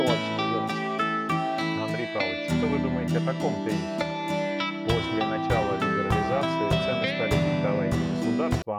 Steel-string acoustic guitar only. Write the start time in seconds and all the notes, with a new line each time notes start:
0.06 A2 E3 A3 C#4 E4
0.67 E3 A3 C#4 E4
0.98 A3 C#4 E4
1.29 E3 A3 C#4 E4
1.58 A3 C#4 E4
1.88 E3 A3 E4
2.48 E2 B2 E3 G3 D4 E4
3.08 E3 G3 D4 E4
3.40 E3 G3 D4 E4
3.69 E3 G3 D4 E4
3.98 E3 G3 D4 E4
4.28 E3 G3 D4 E4
4.89 A2 E3 G3 C4 E4
5.50 E3 G3 C4 E4
5.80 G3 C4 E4
6.11 E3 G3 C4 E4
6.41 G3 C4 E4
6.70 E3 G3 C4 E4
7.31 G2 D3 E3 G3 B3 E4
7.91 E3 G3 B3 E4
8.22 E3 G3 B3 E4
8.51 E3 G3 B3 E4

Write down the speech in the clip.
очень жесткой. Андрей Павлович, что вы думаете о таком тезисе? После начала либерализации цены стали диктовать не государство,